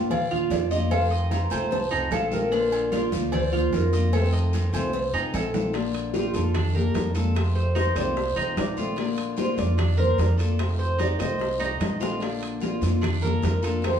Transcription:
Already playing: A#2 A#3 D4 F4
0.10 D5 F5, muted steel-string acoustic guitar stroke, cowbell, high conga, low conga, low agogo, long guiro
0.31 A#3 D4 F4, high conga, low conga
0.50 F2 D5, cowbell, high conga, low timbale, low agogo, short guiro
0.71 A#3 D4 F4 D#5, short guiro
0.91 C3 D#3 A3 C4 F4 A4 F5, cowbell, low agogo, long guiro
1.11 D#5, high conga
1.31 D#3 A3 C4 F4 A#5, cowbell, high conga, low timbale, low agogo, short guiro
1.50 C2 D#3 A3 C4 F4 C5, cowbell, low agogo, short guiro
1.71 A5, muted steel-string acoustic guitar stroke, cowbell, high conga, long guiro
1.91 C2 A3 C4 D#4 F4, high conga, low agogo
2.11 A#1 A4 F5, cowbell, high conga, low timbale, low agogo, short guiro
2.31 D#3 A3 C4 F4 A#4, high conga, short guiro
2.51 D3 A#3 D4 F4, cowbell, high conga, low agogo, long guiro
2.72 cowbell, high conga, low agogo
2.90 D3 A#3 D4 F4 D5, cowbell, high conga, low timbale, short guiro
3.12 D2 A#3 D4 F4, cowbell, high conga, short guiro
3.32 C5 D5, muted steel-string acoustic guitar stroke, cowbell, high conga, low conga, low agogo, long guiro
3.52 A#3 D4 F4, high conga, low conga
3.73 F2 A#4, cowbell, high conga, low timbale, low agogo, short guiro
3.93 A#3 D4 F4 D#5, short guiro
4.13 C3 D#3 A3 C4 F4 A4, cowbell, high conga, low agogo, long guiro
4.33 D#5, high conga
4.53 D#3 A3 C4 F4, cowbell, high conga, low timbale, low agogo, short guiro
4.73 C2 D#3 A3 C4 F4 C5, cowbell, high conga, low agogo, short guiro
4.93 muted steel-string acoustic guitar stroke, cowbell, high conga, long guiro
5.13 C2 A3 C4 D#4 F4, high conga, low agogo
5.34 A#1 A4, cowbell, high conga, high timbale, low agogo, short guiro
5.54 D#3 A3 C4 F4, high conga, low timbale, short guiro
5.73 D3 A#3 D4 F4, high bongo, high timbale, long guiro
5.95 high conga, high timbale
6.13 D3 A#3 D4 F4 G4, high bongo, high conga, low timbale, short guiro
6.33 F2 A#3 D4 F4 A4, high conga, high timbale, short guiro
6.54 D4, muted steel-string acoustic guitar stroke, high bongo, high conga, low conga, high timbale, long guiro
6.74 A#3 D4 F4 G4 A#4, high conga, low conga
6.94 F2 A4, high bongo, low bongo, high conga, high timbale, low timbale, short guiro
7.15 A#3 D4 F4 A4, high conga, high timbale, short guiro
7.35 C3 D#3 A3 C4 F4, high bongo, high conga, high timbale, long guiro
7.55 C5, high bongo, high conga
7.75 D#3 A3 C4 D#4 F4 C5, high bongo, high conga, high timbale, low timbale, short guiro
7.96 C2 D#3 A3 C4 F4 C5 D5, high bongo, high conga, high timbale, short guiro
8.16 muted steel-string acoustic guitar stroke, high bongo, high conga, long guiro
8.36 C2 A3 C4 D#4 F4 C5, high conga, high timbale
8.56 A#1 D5, high bongo, low bongo, high conga, high timbale, low timbale, short guiro
8.77 D#3 A3 C4 F4, high bongo, high conga, short guiro
8.96 D3 A#3 D4 F4, high bongo, high conga, high timbale, long guiro
9.18 high conga, high timbale
9.37 D3 A#3 D4 F4 C5, high bongo, high conga, low timbale, short guiro
9.56 F2 A#3 D4 F4 D5, high conga, high timbale, short guiro
9.78 D4, muted steel-string acoustic guitar stroke, high bongo, high conga, low conga, high timbale, long guiro
9.97 A#3 D4 F4 A#4 C5, high conga, low conga
10.18 F2 D5, high bongo, low bongo, high conga, high timbale, low timbale, short guiro
10.38 A#3 D4 F4 A4, high timbale, short guiro
10.59 C3 D#3 A3 C4 F4, high bongo, high conga, high timbale, long guiro
10.79 C5, high bongo, high conga
10.98 D#3 A3 C4 D#4 F4 D5, high bongo, high conga, high timbale, low timbale, short guiro
11.19 C2 D#3 A3 C4 F4 C5 D#5, high conga, high timbale, short guiro
11.39 muted steel-string acoustic guitar stroke, high bongo, high conga, long guiro
11.58 A3 C4 D#4 F4 D5, high conga, high timbale
11.80 A#1 D#5, high bongo, low bongo, high conga, high timbale, low timbale, short guiro
12.00 D#3 A3 C4 F4, high bongo, high conga, short guiro
12.20 D3 A#3 D4 F4, high bongo, high conga, high timbale, long guiro
12.42 high conga, high timbale
12.60 D3 A#3 D4 F4, high bongo, high conga, low timbale, short guiro
12.81 F2 A#3 D4 F4, high conga, high timbale, short guiro
13.01 D4, muted steel-string acoustic guitar stroke, high bongo, high conga, low conga, high timbale, long guiro
13.22 A#3 D4 F4 A4 A#4, high conga, low conga
13.43 F2 A#4, high bongo, low bongo, high conga, high timbale, low timbale, short guiro
13.62 A#3 D4 F4 A4, high timbale, short guiro
13.82 C3 D#3 A3 C4 F4 C5, high bongo, high conga, high timbale, long guiro

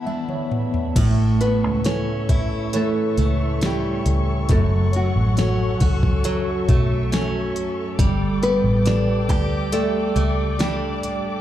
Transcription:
Already playing: E2 E3 A3 B3 E4 E5 F#5 A5 B5
0.06 E3 D4 E5, high tom
0.29 C#5, mid tom
0.52 B3, mid tom
0.74 floor tom
0.96 A1 A2 A3 A4 C#5 E5 C#6, kick, closed hi-hat, crash
1.41 B3 B4, closed hi-hat
1.64 C#2
1.84 C#4 E4 A4 C#5, snare, closed hi-hat
2.29 E2 E4, kick, closed hi-hat
2.73 E3 A3 E4 A4 C#5, closed hi-hat
3.17 C#2 A3, closed hi-hat
3.61 G3 C#4 G4, snare, closed hi-hat
4.06 C#2, closed hi-hat
4.48 F#1 F#2 F#3 A3 A4 F#5, kick, closed hi-hat
4.93 F#3 F#4, closed hi-hat
5.16 A1
5.37 C#4 F#4 A4 C#5, snare, closed hi-hat
5.80 C#2 F#4, kick, closed hi-hat
6.03 kick
6.24 F#3 F#4 A4 C#5 E5, closed hi-hat
6.69 B1 A3, kick, closed hi-hat
7.12 C#4, snare, closed hi-hat
7.56 closed hi-hat
7.98 G1 G3 D5 G5 D6, kick, closed hi-hat
8.42 B3 B4, closed hi-hat
8.64 A1
8.85 D4 G4 A4 D5, snare, closed hi-hat
9.29 D2 G4, kick, closed hi-hat
9.72 A3 G4 A4 D5, closed hi-hat
10.16 C#2 A3, closed hi-hat
10.59 G3 D4 G4, snare, closed hi-hat
11.02 A1, closed hi-hat

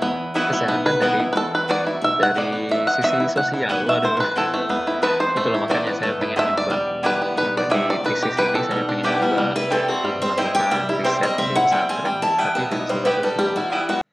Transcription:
Already playing: E4
0.02 E2 B3
0.34 E3 B3 E4 F#4 B4 F#5
0.52 B3 E4 F#4
0.68 B1 B2 B3
0.86 B4
1.01 E3 B3 E4 F#4 B4 F#5
1.20 E4
1.33 E2 B4
1.37 A4
1.55 B4
1.68 E3 B3 E4 F#4 B4 D5 F#5
1.86 E4 F#4
2.02 B1 B2 E5
2.23 F#5
2.34 E3 B3 E4 F#4 B4 D5 F#5
2.52 B3 E4 F#4
2.68 E2 E5
2.87 F#5
3.02 E3 B3 E4 F#4 B4 E5 F#5
3.19 E4 F#4
3.36 C2 B2 F#5
3.53 E4
3.69 B1 E3 B3 E4 F#4 B4 F#5
3.86 E4 F#4 E5
4.03 A1 A2 C5
4.17 B4 C5
4.35 E3 B3 C4 E4 A4 C5 A5
4.53 A3 B3 E4
4.69 E2 B3
4.87 E4
5.02 E3 B3 C4 E4 B4 C5 A5
5.20 C5
5.36 A1 A2 A3
5.54 E4
5.68 A1 E3 B3 C4 E4 C5 D5 A5
5.87 B3 E4
6.03 G1 G2 A3
6.21 E4
6.36 F#1 F#2 B3 E4 C5 E5 A5
6.57 D5
6.70 E1 E2 G3
7.03 D3 G3 B3 E4 B4 D5 G5
7.22 B3
7.36 B1 B2 B4
7.57 D5
7.70 D3 G3 B3 E4 D5 E5 G5
7.90 D5
8.04 E1 E2 B4
8.23 G4
8.37 D3 G3 B3 E4 B4 D5 G5
8.54 B3 E4 A4
8.70 B1 B2 G3
8.89 D4
9.03 D3 G3 B3 E4 G4 D5 G5
9.22 G3 B3 E4
9.37 C2 G3
9.56 E4 B4
9.70 E3 C4 E4 A4 C5 G5
9.88 C4 F#4
10.04 G2 G3 G4
10.22 C4 C5
10.37 C4 E4 C5 D#5 G5
10.55 G4 G5
10.71 C2 G3 E5
10.89 E4 G4
11.04 C4 E4 C5 G5
11.23 G3 D#5
11.38 C2 C4 E5
11.55 E4 F#5
11.71 D#2 G3 C4 E4 C5 G5
11.89 C4 G#5
12.05 E2 G3 G5
12.22 E4 A5
12.38 G3 B3 E4 B4 G5
12.55 B3 E5
12.71 B1 E4 D#5
12.89 G3 C5
13.05 B3 E4 G4 B4 G5
13.23 G3 A4
13.39 E2 G3 G4
13.56 E4 F#4
13.72 G3 B3 E4 B4 G5
13.89 B3 F#4

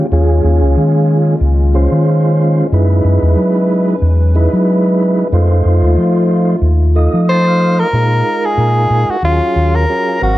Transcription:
Already playing: D#3 G#3 A#3 C#4 F4
0.12 D#2 G#3 C#4 F4 G#4
0.44 D#2
0.62 C#2
0.77 D#3
1.41 C#2
1.74 G#3 C#4 F4 C5
1.92 D#3
2.72 F#2 F#3 G#3 D#4 E4 B4
3.04 F#2
3.22 E2
3.36 F#3
4.02 E2
4.35 G#3 D#4 E4 B4
4.53 F#3
5.32 F2 A3 D#4 F4 C5
5.65 F2
5.83 D#2
5.97 F3
6.62 D#2
6.95 A3 D#4 F4 D#5
7.14 F3
7.29 C5 A5
7.47 F5
7.79 A#4
7.93 A#2 G#3 D#4 F4 A#4
8.46 G#4
8.58 A#2
8.90 A#2
9.09 F#4, muted fingered electric bass stroke
9.23 D#2 F#3 C#4 F4 G#4
9.56 D#2
9.76 A#4
9.89 F#3 C#4 F4 G#4
10.21 G#1 F#3 C4 F#4 A#4 F5

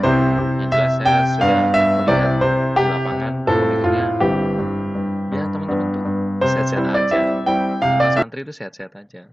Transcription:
0.03 C2 C3 C4 E4 C5
0.38 C3
0.72 C3 E5
1.05 C3 G5
1.40 G2 B3 D4 F5
1.74 G2 E5
2.07 C2 C3 C4 E4 D5
2.41 C3 C5
2.76 C3 G4
3.12 C3
3.47 A2 C4 F4 A4
3.84 A2 F4
4.20 G1 G2 C4 E4 G4
4.59 G2
4.95 G2
5.32 G2
5.68 G2 B3 D4
6.05 G2
6.42 C3 C5
6.77 G3 C4 E4
6.95 D5
7.11 G3 C4 E4 E5
7.46 G3 C4 E4 G5
7.82 C3 F5
8.00 D5
8.17 A3 D4 F4 E5

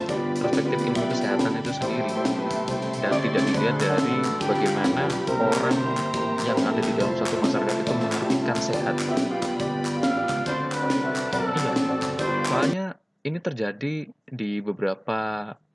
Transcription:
0.08 G1 G2 G3 B3 D4 F4 G4 A#4 D5 G5 B5, kick, closed hi-hat
0.13 B4
0.36 closed hi-hat
0.43 B3 F4 G4 D5
0.51 D2, snare, closed hi-hat
0.64 B3 F4 G4 B4
0.79 closed hi-hat
0.94 B1 B3 F4 G4 E5, kick, closed hi-hat
1.09 snare
1.21 F4 D5, closed hi-hat
1.29 B3 F4 G4 A4
1.38 G1 A4 F5 B5, snare, closed hi-hat
1.64 F4 D5 G5, kick, snare, closed hi-hat
1.81 A1 A2 A3 E4 G4 C5 E5 A5 C6, kick, closed hi-hat
2.09 closed hi-hat
2.15 A3 E4 G4 C5
2.25 B1, snare, closed hi-hat
2.37 A3 E4 G4 B4
2.51 kick, closed hi-hat
2.67 C2 A3 E4 G4 C5, kick, closed hi-hat
2.81 snare
2.93 closed hi-hat
3.02 A3 E4 G4 C5
3.11 D2 D5, snare
3.23 A3 E4 G4 C5
3.37 C#2, snare
3.46 snare
3.53 D2 D3 A3 D4 F#4 B4 C5 D5 F#5 A5, kick, closed hi-hat
3.72 G#4
3.80 A4, clap, closed hi-hat
3.88 A3 D4 F#4 D5
3.97 A1, snare, closed hi-hat
4.09 A3 D4 F#4 B4
4.24 clap, closed hi-hat
4.40 G1 G2 G3 D4 F4 G4 B4 F5 G5 B5, kick, closed hi-hat
4.54 snare
4.66 clap, closed hi-hat
4.75 G3 D4 F4 B4
4.84 F2, snare, closed hi-hat
4.96 G3 D4 F4 B4
5.10 B1 G4, kick, snare, clap, closed hi-hat
5.27 C2 C3 G3 A#3 C4 E4 G4 A#4 C5 E5 G5 A#5, kick, closed hi-hat
5.53 clap, closed hi-hat
5.61 A#3 E4 G4 D5
5.71 G1 C5, snare, closed hi-hat
5.83 A#3 E4 G4 C5
5.97 clap, closed hi-hat
6.13 A1 A#3 E4 G4 C5, kick, closed hi-hat
6.39 G5, clap, closed hi-hat
6.47 A#3 E4 G4 C5
6.56 A#1 E5, snare, closed hi-hat
6.69 A#3 E4 G4 A4
6.83 A#1, kick, snare, clap, closed hi-hat
6.99 F1 F3 A3 C4 E4 F4 A4 C5 A5, kick, closed hi-hat
7.26 clap, closed hi-hat
7.34 A3 E4 F4 C5
7.44 C2, snare, closed hi-hat
7.55 A3 E4 F4 A4
7.70 clap, closed hi-hat
7.86 A1 A3 E4 F4 D5, kick, closed hi-hat
8.00 snare
8.12 clap, closed hi-hat
8.20 A3 E4 F4 G4
8.29 C2 E4 C5, snare, closed hi-hat
8.42 A3 E4 F4 A4
8.56 C4 A4, kick, snare, clap, closed hi-hat
8.72 G1 G2 F3 A#3 B3 D4 F4 G4 D5 G5 B5, kick, closed hi-hat
8.78 B3
8.99 clap, closed hi-hat
9.08 B3 F4 G4 E5
9.16 B1, snare, closed hi-hat
9.30 B3 F4 G4 F5
9.42 kick, clap, closed hi-hat
9.59 G1 B3 F4 G4 D5, kick, closed hi-hat
9.85 clap, closed hi-hat
9.95 B3 F4 G4 F5
10.03 A1 F5, snare, closed hi-hat
10.15 B3 F4 G4 D5
10.29 C#2, kick, snare, clap, closed hi-hat
10.46 D2 D3 F#3 C4 D4 F#4 A4 C5 D5 F#5 A5, kick, closed hi-hat
10.72 B4, clap, closed hi-hat
10.81 C4 F#4 A4 D5
10.89 C2, snare, closed hi-hat
11.02 C4 F#4 A4 E5
11.15 clap, closed hi-hat
11.32 B1 C4 F#4 A4 D5, kick, closed hi-hat
11.58 clap, closed hi-hat
11.67 C4 F#4 A4 D5
11.76 A1, snare, closed hi-hat
11.88 C4 F#4 A4 D5
12.02 F#1, kick, snare, clap, closed hi-hat
12.18 G1 G2 G3 B3 D4 F4 G4 A4 C5 D5 F5 G5 B5, kick, closed hi-hat
12.23 D5
12.45 clap, closed hi-hat
12.53 B3 F4 G4 C#5 D5
12.61 D2 D5, snare, closed hi-hat

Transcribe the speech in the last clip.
perspektif ilmu kesehatan itu sendiri dan tidak dilihat dari bagaimana orang yang ada di dalam satu masyarakat itu mengartikan sehat. Iya, soalnya ini terjadi di beberapa